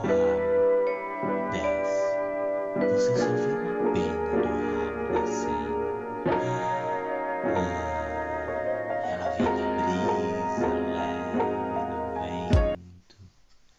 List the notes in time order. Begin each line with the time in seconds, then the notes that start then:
Already playing: A#4 C#5
0.04 G3 B3 D4 G4 E5 B5
0.08 E4 B4
0.87 C#5
1.23 G3 B3 D4
1.27 E4 B4
1.64 D5
2.76 G3 B3 D4
2.80 E4 B4
3.15 F#3 A#3 D4 G#4 A#4
3.20 F4 G#4
3.80 F#3 A#3 D4
3.84 F4 A#4
4.33 F#3 A#3 D4
4.37 F4 G4
4.45 G#4
5.09 F#3 A#3 D4
5.14 F4 A#4
6.25 F3 C#4 D#4 C#5 D#5 F5
6.30 F#3 F4 A#4
7.43 F#3 C#4 D#4
7.48 F4 A4
7.56 A#4
8.48 A#4 C#5
8.65 C5 D#5
8.90 C#5 F5
9.03 D#5 F#5
9.25 C#5 F5
9.40 G#3 C4 F4 G#4
9.44 F#4 A#4
10.02 G#3 C4 F4 F#4
10.08 A#4
10.57 G#3 B3 F4 D#5
10.62 C4 F#4 A#4
11.00 F5
11.34 G#3 C4 D#4 F#5
11.38 F#4 A#4
11.76 F5
12.16 G#5
12.50 G#3 C#4 D#4 D#5, kick, closed hi-hat
12.54 F4 C#5 D#5 F5